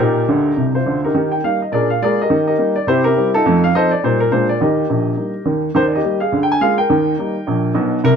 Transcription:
0.00 A#2 D#4 G4 A#4
0.28 D2 D3
0.56 C2 C3
0.75 F4 C5
0.86 D2 D3
1.04 D#4 G4 A#4
1.14 D#3 G4
1.31 G5
1.44 G3 A#3 D#4 F5
1.62 D#5
1.72 A#2 D4 G#4 A#4 D5
1.90 F5
2.02 G#3 A#3 F4 G#4 A#4 D5
2.21 G4 A#4 D#5
2.30 D#3 G4
2.47 G4 A#4 D#5
2.58 G3 A#3 D#4
2.76 D5
2.87 C3 E4 G4 C5
3.04 E4 G4 A#4
3.17 G3 C4 E4
3.34 D#4 F4 A4
3.46 F2 A3
3.64 F5
3.74 F3 C4 D#4 A4 C5 D#5
3.91 D5
4.03 A#2 G3 A#3 D#4 C5
4.20 A#4
4.31 A#2 G#3 A#3 D4 F4 C5
4.49 D5
4.61 D#2 D#3 G4 A#4 D#5
4.89 A#1 A#2
5.17 G3 A#3 D#4
5.45 D#2 D#3
5.75 D#2 D#3 C5
5.95 G4 D#5
6.03 G3 A#3 G4
6.20 G#4 F5
6.32 D2 D3
6.43 G5
6.52 G#5
6.61 G#3 A#3 F4 G#4 F5
6.78 A#4 G5
6.90 D#2 D#3
7.18 G3 A#3 D#4
7.47 A#1 A#2
7.74 B1 B2
8.04 C2 C3 A#4

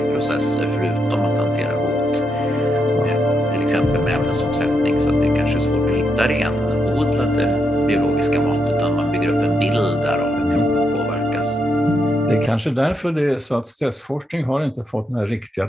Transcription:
Already playing: D2 A2 C4 D4 A4 C5 D5 F5
3.83 impact
4.94 C2
6.14 F5
11.87 F3

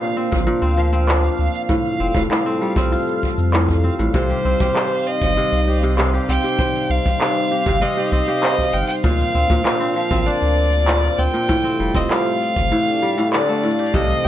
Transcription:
Already playing: A#2 A#3 C4 D4 F4 G4 C5 F5
0.02 shaker
0.17 C4
0.32 A1 A#2, kick, shaker
0.47 A#2, shaker
0.62 D2 C4, shaker
0.77 F3
0.93 C4, shaker
1.08 D4, clap, shaker
1.24 shaker
1.39 D2
1.55 shaker
1.69 A2 G3 C4 A4, kick, shaker
1.86 shaker
2.00 F1 C4
2.15 F1 A2, kick, shaker
2.31 A2, clap, shaker
2.46 C4, shaker
2.61 G3
2.76 C2 C4, kick, shaker
2.92 F4, shaker
3.08 shaker
3.23 kick
3.38 F2, shaker
3.53 A2, clap, shaker
3.69 kick, shaker
3.84 C4
3.99 A1 A2, shaker
4.14 C2 C3 D#4 C5, kick, shaker
4.30 G4, shaker
4.45 C2 C4
4.60 C2 G4, kick, shaker
4.76 C5, clap, shaker
4.92 shaker
5.07 D#5
5.22 G1, kick, shaker
5.37 C3, shaker
5.52 C2, shaker
5.56 shaker
5.58 shaker
5.61 shaker
5.66 G4, shaker
5.83 C3, shaker
5.98 C3, clap, shaker
6.14 G4, shaker
6.29 C2 C4 G5
6.44 G4, shaker
6.59 C5, kick, shaker
6.75 shaker
6.90 C2 F5
7.06 C2, kick, shaker
7.20 C3, clap, shaker
7.37 shaker
7.51 G4
7.66 G1 C3, kick, shaker
7.82 C3 D#5, shaker
7.97 G4, shaker
8.12 C2 C4 D#5, kick
8.28 G4, shaker
8.43 C5, clap, shaker
8.58 kick, shaker
8.73 G1 G5
8.88 G5, shaker
9.04 D2 A#2 A#3 D4 F4 F5, kick, shaker
9.20 shaker
9.35 D2 C4
9.50 D2 A#2, kick, shaker
9.65 A#2, clap, shaker
9.80 C4, shaker
9.96 F3 F5
10.11 A1 C4, kick, shaker
10.26 D4 D5, shaker
10.42 D2, shaker
10.73 shaker
10.88 A#2, clap, shaker
11.03 shaker
11.18 D2 C4 G5
11.34 A#2, shaker
11.49 A2 A3 F4 G4, kick, shaker
11.64 C4, shaker
11.80 F1 G3
11.95 F1 C4 D#5, kick, shaker
12.10 F4 F5, clap, shaker
12.26 shaker
12.56 G1, kick, shaker
12.71 A2 A3 D4 D5, shaker
12.87 shaker
13.02 G3
13.18 A2, shaker
13.33 D3 D5, clap, shaker
13.49 A3, shaker
13.64 A2, closed hi-hat
13.71 closed hi-hat
13.79 G4, closed hi-hat
13.87 closed hi-hat
13.94 C2 C3 G3 C4 D#4 C5 D#5, kick, shaker
14.10 shaker

